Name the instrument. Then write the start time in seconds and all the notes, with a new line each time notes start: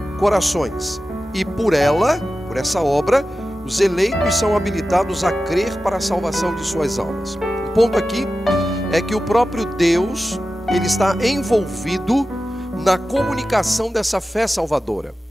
grand piano
Already playing: D2 F#3 D5
0.34 D4
0.71 F#4
1.09 A3
1.46 F#3
1.81 A2 F#5
2.21 F#3
2.60 D4
2.99 F#4
3.38 A3
3.77 F#3
4.12 E2 E5
4.21 D5
4.26 E5
4.51 G3
4.88 C#4
5.23 G4 C#5
5.63 A3
6.00 G3
6.34 E3 B4
6.72 G3
7.09 C#4
7.41 G4 A4
7.78 A3
7.93 C#5
8.13 G3
8.47 F#2 D5
8.84 F#3
9.20 D4
9.56 F#4
9.94 A3
10.32 F#3
10.68 G2 F#5
11.08 F#3
11.48 D4
11.88 F#4
12.30 B3
12.73 F#3
13.16 A2 B4
13.65 A3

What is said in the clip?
corações. E por ela, por essa obra, os eleitos são habilitados a crer para a salvação de suas almas. O ponto aqui é que o próprio Deus, ele está envolvido na comunicação dessa fé salvadora.